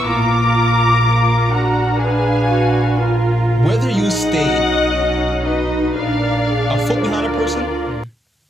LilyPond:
<<
  \new Staff \with { instrumentName = "Violin section" } { \time 4/4 \key bes \phrygian \tempo 4 = 60 d'''4. bes''8 aes''4. r8 | fis''4. dis''8 f''4 d''4 | }
  \new Staff \with { instrumentName = "Violin section" } { \time 4/4 \key bes \phrygian bes''4. ges''8 f''4. r8 | dis''4. b'8 d''4 bes'4 | }
  \new Staff \with { instrumentName = "Viola section" } { \time 4/4 \key bes \phrygian << { bes'4 bes'4 ces''8 ces''8 bes'4 | aes'8 fis'8 fis'4 bes'8 aes'8 bes'8 f'8 | } \\ { bes4 bes8 d'4. f'8 f'8 | dis'4 des'8 dis'8 d'2 | } >> }
  \new Staff \with { instrumentName = "Cello section" } { \time 4/4 \key bes \phrygian f'4 f'8 ges'8 aes'8 ges'8 f'4 | dis'8 des'8 dis'4 d'4 f'4 | }
  \new Staff \with { instrumentName = "Double bass section" } { \clef bass \time 4/4 \key bes \phrygian bes,,1 | b,,2 bes,,4 d,4 | }
>>